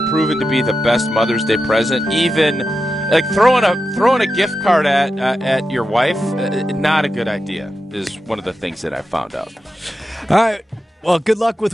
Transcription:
0, 0, Header, 1, 3, 480
1, 0, Start_track
1, 0, Key_signature, 1, "major"
1, 0, Tempo, 1050788
1, 426, Tempo, 1121495
1, 906, Time_signature, 6, 3, 24, 8
1, 906, Tempo, 1226994
1, 1386, Tempo, 1372998
1, 1866, Tempo, 1562500
1, 2346, Tempo, 1630435
1, 2826, Tempo, 1562500
1, 3306, Tempo, 1617251
1, 3987, End_track
2, 0, Start_track
2, 0, Title_t, "Tin whistle"
2, 0, Program_c, 0, 75
2, 0, Note_on_c, 0, 88, 85
2, 177, Note_on_c, 0, 90, 93
2, 184, Note_off_c, 0, 88, 0
2, 899, Note_on_c, 0, 91, 83
2, 905, Note_off_c, 0, 90, 0
2, 1696, Note_on_c, 0, 93, 66
2, 1702, Note_off_c, 0, 91, 0
2, 1739, Note_on_c, 0, 91, 66
2, 1744, Note_off_c, 0, 93, 0
2, 1779, Note_on_c, 0, 90, 60
2, 1784, Note_off_c, 0, 91, 0
2, 1822, Note_on_c, 0, 91, 63
2, 1827, Note_off_c, 0, 90, 0
2, 1866, Note_off_c, 0, 91, 0
2, 3987, End_track
3, 0, Start_track
3, 0, Title_t, "Harp"
3, 0, Program_c, 1, 46
3, 0, Note_on_c, 1, 50, 64
3, 0, Note_on_c, 1, 57, 51
3, 0, Note_on_c, 1, 64, 55
3, 0, Note_on_c, 1, 67, 46
3, 183, Note_off_c, 1, 50, 0
3, 189, Note_on_c, 1, 50, 59
3, 226, Note_off_c, 1, 64, 0
3, 426, Note_off_c, 1, 57, 0
3, 428, Note_on_c, 1, 57, 47
3, 671, Note_on_c, 1, 62, 46
3, 909, Note_on_c, 1, 43, 55
3, 926, Note_off_c, 1, 50, 0
3, 983, Note_off_c, 1, 67, 0
3, 1144, Note_on_c, 1, 50, 46
3, 1390, Note_on_c, 1, 55, 44
3, 1623, Note_on_c, 1, 59, 38
3, 1730, Note_off_c, 1, 57, 0
3, 1743, Note_off_c, 1, 62, 0
3, 1866, Note_off_c, 1, 55, 0
3, 1870, Note_on_c, 1, 55, 49
3, 2093, Note_off_c, 1, 50, 0
3, 2097, Note_on_c, 1, 50, 41
3, 2113, Note_off_c, 1, 55, 0
3, 2268, Note_off_c, 1, 43, 0
3, 2307, Note_on_c, 1, 43, 44
3, 2321, Note_off_c, 1, 50, 0
3, 2325, Note_on_c, 1, 50, 44
3, 2344, Note_on_c, 1, 55, 42
3, 2360, Note_on_c, 1, 62, 41
3, 2376, Note_on_c, 1, 71, 42
3, 2393, Note_on_c, 1, 79, 50
3, 2596, Note_off_c, 1, 59, 0
3, 3335, Note_off_c, 1, 62, 0
3, 3352, Note_off_c, 1, 71, 0
3, 3369, Note_off_c, 1, 79, 0
3, 3415, Note_off_c, 1, 55, 0
3, 3478, Note_off_c, 1, 43, 0
3, 3495, Note_off_c, 1, 50, 0
3, 3987, End_track
0, 0, End_of_file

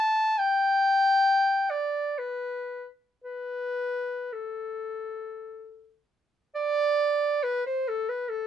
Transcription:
0, 0, Header, 1, 2, 480
1, 0, Start_track
1, 0, Tempo, 855920
1, 227, Time_signature, 3, 2, 24, 8
1, 714, Tempo, 924499
1, 1194, Tempo, 1065719
1, 2634, Tempo, 1171875
1, 3114, Tempo, 869565
1, 4160, End_track
2, 0, Start_track
2, 0, Title_t, "Clarinet"
2, 0, Program_c, 0, 71
2, 0, Note_on_c, 0, 81, 114
2, 216, Note_on_c, 0, 79, 121
2, 224, Note_off_c, 0, 81, 0
2, 937, Note_on_c, 0, 74, 94
2, 945, Note_off_c, 0, 79, 0
2, 1187, Note_on_c, 0, 71, 86
2, 1195, Note_off_c, 0, 74, 0
2, 1503, Note_off_c, 0, 71, 0
2, 1664, Note_on_c, 0, 71, 95
2, 2153, Note_on_c, 0, 69, 69
2, 2160, Note_off_c, 0, 71, 0
2, 2877, Note_off_c, 0, 69, 0
2, 3107, Note_on_c, 0, 74, 117
2, 3593, Note_on_c, 0, 71, 105
2, 3601, Note_off_c, 0, 74, 0
2, 3716, Note_off_c, 0, 71, 0
2, 3719, Note_on_c, 0, 72, 89
2, 3839, Note_on_c, 0, 69, 94
2, 3848, Note_off_c, 0, 72, 0
2, 3955, Note_on_c, 0, 71, 85
2, 3963, Note_off_c, 0, 69, 0
2, 4066, Note_on_c, 0, 69, 90
2, 4075, Note_off_c, 0, 71, 0
2, 4160, Note_off_c, 0, 69, 0
2, 4160, End_track
0, 0, End_of_file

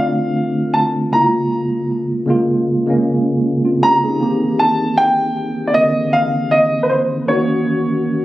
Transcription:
0, 0, Header, 1, 3, 480
1, 0, Start_track
1, 0, Tempo, 769231
1, 702, Time_signature, 4, 2, 24, 8
1, 5142, End_track
2, 0, Start_track
2, 0, Title_t, "Grand piano"
2, 0, Program_c, 0, 0
2, 0, Note_on_c, 0, 77, 95
2, 437, Note_off_c, 0, 77, 0
2, 460, Note_on_c, 0, 81, 90
2, 514, Note_off_c, 0, 81, 0
2, 704, Note_on_c, 0, 82, 86
2, 1158, Note_off_c, 0, 82, 0
2, 2390, Note_on_c, 0, 82, 107
2, 2867, Note_on_c, 0, 81, 92
2, 2880, Note_off_c, 0, 82, 0
2, 3105, Note_on_c, 0, 79, 107
2, 3112, Note_off_c, 0, 81, 0
2, 3518, Note_off_c, 0, 79, 0
2, 3541, Note_on_c, 0, 74, 73
2, 3582, Note_off_c, 0, 74, 0
2, 3583, Note_on_c, 0, 75, 99
2, 3825, Note_on_c, 0, 77, 94
2, 3830, Note_off_c, 0, 75, 0
2, 4063, Note_on_c, 0, 75, 95
2, 4071, Note_off_c, 0, 77, 0
2, 4262, Note_on_c, 0, 71, 63
2, 4269, Note_off_c, 0, 75, 0
2, 4302, Note_off_c, 0, 71, 0
2, 4302, Note_on_c, 0, 72, 78
2, 4356, Note_off_c, 0, 72, 0
2, 4544, Note_on_c, 0, 73, 78
2, 5142, Note_off_c, 0, 73, 0
2, 5142, End_track
3, 0, Start_track
3, 0, Title_t, "Tine electric piano"
3, 0, Program_c, 1, 4
3, 0, Control_c, 1, 64, 127
3, 0, Note_on_c, 1, 50, 75
3, 0, Note_on_c, 1, 57, 64
3, 0, Note_on_c, 1, 60, 68
3, 0, Note_on_c, 1, 62, 78
3, 0, Note_on_c, 1, 65, 86
3, 450, Note_off_c, 1, 50, 0
3, 454, Note_off_c, 1, 57, 0
3, 459, Note_off_c, 1, 60, 0
3, 462, Note_off_c, 1, 65, 0
3, 693, Note_on_c, 1, 49, 70
3, 699, Note_on_c, 1, 56, 67
3, 709, Note_on_c, 1, 58, 71
3, 711, Control_c, 1, 64, 0
3, 713, Note_off_c, 1, 62, 0
3, 717, Note_on_c, 1, 64, 64
3, 753, Note_off_c, 1, 64, 0
3, 756, Note_on_c, 1, 65, 80
3, 811, Control_c, 1, 64, 127
3, 1207, Note_off_c, 1, 49, 0
3, 1210, Note_off_c, 1, 56, 0
3, 1215, Note_off_c, 1, 58, 0
3, 1239, Note_off_c, 1, 65, 0
3, 1412, Note_on_c, 1, 49, 86
3, 1419, Note_on_c, 1, 56, 81
3, 1428, Note_on_c, 1, 58, 82
3, 1436, Note_on_c, 1, 65, 95
3, 1672, Note_off_c, 1, 49, 0
3, 1675, Note_off_c, 1, 56, 0
3, 1680, Note_off_c, 1, 58, 0
3, 1684, Note_off_c, 1, 65, 0
3, 1785, Note_on_c, 1, 49, 87
3, 1792, Note_on_c, 1, 56, 84
3, 1800, Note_on_c, 1, 58, 81
3, 1809, Note_on_c, 1, 61, 100
3, 2151, Note_off_c, 1, 61, 0
3, 2276, Note_on_c, 1, 65, 64
3, 2281, Note_on_c, 1, 60, 51
3, 2371, Note_off_c, 1, 49, 0
3, 2375, Note_off_c, 1, 56, 0
3, 2379, Note_off_c, 1, 58, 0
3, 2379, Note_off_c, 1, 65, 0
3, 2381, Note_off_c, 1, 60, 0
3, 2386, Note_on_c, 1, 67, 70
3, 2391, Note_on_c, 1, 61, 59
3, 2507, Note_off_c, 1, 67, 0
3, 2510, Note_off_c, 1, 61, 0
3, 2519, Note_on_c, 1, 68, 67
3, 2521, Note_on_c, 1, 63, 57
3, 2614, Note_on_c, 1, 51, 74
3, 2622, Note_on_c, 1, 58, 68
3, 2629, Note_on_c, 1, 60, 65
3, 2631, Control_c, 1, 64, 0
3, 2638, Note_on_c, 1, 67, 78
3, 2723, Control_c, 1, 64, 127
3, 2743, Note_off_c, 1, 68, 0
3, 2745, Note_off_c, 1, 63, 0
3, 3298, Note_off_c, 1, 51, 0
3, 3302, Note_off_c, 1, 58, 0
3, 3305, Note_off_c, 1, 60, 0
3, 3310, Note_off_c, 1, 67, 0
3, 3573, Note_on_c, 1, 51, 70
3, 3581, Note_on_c, 1, 58, 69
3, 3588, Note_on_c, 1, 60, 62
3, 3596, Note_on_c, 1, 50, 76
3, 4258, Note_off_c, 1, 51, 0
3, 4261, Note_off_c, 1, 58, 0
3, 4265, Note_off_c, 1, 60, 0
3, 4269, Note_off_c, 1, 50, 0
3, 4533, Note_on_c, 1, 51, 75
3, 4542, Note_on_c, 1, 58, 68
3, 4551, Control_c, 1, 64, 0
3, 4551, Note_on_c, 1, 61, 66
3, 4558, Note_on_c, 1, 66, 84
3, 4667, Control_c, 1, 64, 127
3, 5142, Note_off_c, 1, 51, 0
3, 5142, Note_off_c, 1, 58, 0
3, 5142, Note_off_c, 1, 61, 0
3, 5142, Note_off_c, 1, 66, 0
3, 5142, End_track
0, 0, End_of_file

